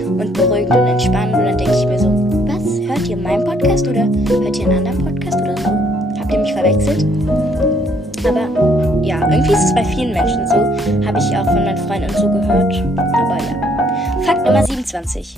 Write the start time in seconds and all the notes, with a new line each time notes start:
Already playing: A#2 C#4 A#4
0.06 F#3
0.38 A#2 F4 C#5
0.70 B2 F#5
0.74 B4
1.03 F#3
1.33 D#4 G#4 F5
1.67 B2 G#4 D#5
2.00 G#3
2.31 D#4
2.64 A#2
2.96 F3
3.27 F4 D#5
3.61 C#3 F4 C#5
3.96 G#3
4.30 F4 B4
4.64 F#2 G#4 C#5
4.98 C#3
5.31 F#3 F5
5.65 G#3 F#5
6.30 C#4 D#5
6.61 G#2 G#4 C#5
6.97 D#3
7.27 B3 D#5
7.60 D#4 C#5
8.24 B4
8.28 B3
8.55 F#4 D#5
8.61 D#2
8.93 A#2
9.22 F#5
9.26 D#3
9.53 G#5
9.59 F#3
10.19 F#5
10.23 A#3
10.50 C#2 F5
10.55 G#4
10.86 G#2
11.15 C#3 F#5
11.47 F3 F5
12.14 G#3 D#5
12.50 F#2 A#4 F5
12.84 C#3
12.98 F#5
13.14 A#3 A#5
13.51 C#4
13.62 G#5
13.79 F#5
14.16 F#4
14.28 F5
14.45 G#2 C5 D#5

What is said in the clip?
und beruhigend und entspannt. Und dann denke ich mir so, was? Hört ihr meinen Podcast oder hört ihr einen anderen Podcast oder so? Habt ihr mich verwechselt? Aber ja, irgendwie ist es bei vielen Menschen so. Habe ich auch von meinen Freunden und so gehört. Aber ja. Fakt Nummer 27.